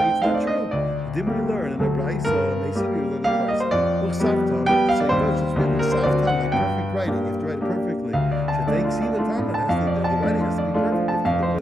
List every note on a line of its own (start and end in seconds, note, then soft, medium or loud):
0.00 0.20 A3 soft
0.00 0.20 C4 soft
0.00 0.21 D#4 soft
0.00 0.22 G5 medium
0.22 0.69 A3 soft
0.22 0.69 C4 soft
0.22 0.70 D#4 soft
0.22 0.35 F5 medium
0.34 0.48 D5 soft
0.47 0.73 D#5 medium
0.71 1.23 D2 soft
0.71 2.02 D5 medium
1.27 1.75 G3 soft
1.27 1.75 A#3 soft
1.27 1.76 G4 soft
1.79 2.26 D2 soft
1.79 2.23 F#3 soft
1.79 2.24 A3 soft
1.79 2.24 A4 soft
2.25 2.74 G2 soft
2.25 3.25 A#4 medium
2.75 3.22 G3 soft
2.75 3.22 A#3 soft
2.75 3.23 G4 soft
3.24 3.68 G3 soft
3.24 3.68 A#3 soft
3.24 3.68 G4 soft
3.24 3.49 F5 medium
3.48 3.60 D#5 medium
3.60 3.72 C5 medium
3.71 4.18 F2 medium
3.71 4.67 D5 medium
4.20 4.64 G3 soft
4.20 4.65 B3 soft
4.20 4.65 G4 soft
4.66 5.08 G3 soft
4.66 5.08 B3 soft
4.66 5.08 G4 medium
4.66 4.90 G5 loud
4.89 5.00 F5 medium
5.00 5.11 D5 medium
5.09 5.55 D#2 medium
5.09 5.52 G3 soft
5.09 5.53 C4 soft
5.09 5.53 G4 soft
5.09 5.79 C5 medium
5.56 6.03 D2 medium
5.56 6.00 A#3 soft
5.56 6.01 D4 soft
5.56 6.01 G4 soft
5.79 5.92 A#4 medium
5.92 6.04 C5 medium
6.03 6.53 D2 medium
6.03 6.51 C4 soft
6.03 6.51 D4 soft
6.03 6.51 F#4 soft
6.03 6.29 D5 medium
6.27 6.54 F#5 medium
6.52 7.06 G2 soft
6.52 7.86 G5 medium
7.07 7.57 A#3 soft
7.07 7.57 D4 soft
7.07 7.58 G4 soft
7.61 8.09 A#3 soft
7.61 8.09 D4 soft
7.61 8.09 G4 soft
8.13 8.65 D2 medium
8.13 8.41 F5 medium
8.31 8.60 D5 medium
8.48 8.78 A5 medium
8.67 9.16 A3 soft
8.67 9.16 D4 soft
8.67 8.96 D5 medium
8.85 9.13 F4 soft
9.02 9.29 D5 medium
9.19 9.66 A3 soft
9.19 9.66 D4 soft
9.19 9.46 F4 medium
9.38 9.64 A2 soft
9.54 9.71 A5 soft
9.69 10.20 F2 medium
9.69 9.97 F5 medium
9.87 10.15 D5 medium
10.04 10.33 A5 medium
10.23 10.71 A3 soft
10.23 10.71 D4 soft
10.23 10.51 D5 medium
10.41 10.68 F4 medium
10.58 10.85 D5 medium
10.74 11.22 A3 soft
10.74 11.22 D4 soft
10.74 11.02 F4 medium
10.92 11.19 F3 medium
11.08 11.26 A5 medium
11.25 11.59 F2 medium
11.25 11.54 F5 medium
11.43 11.59 C5 medium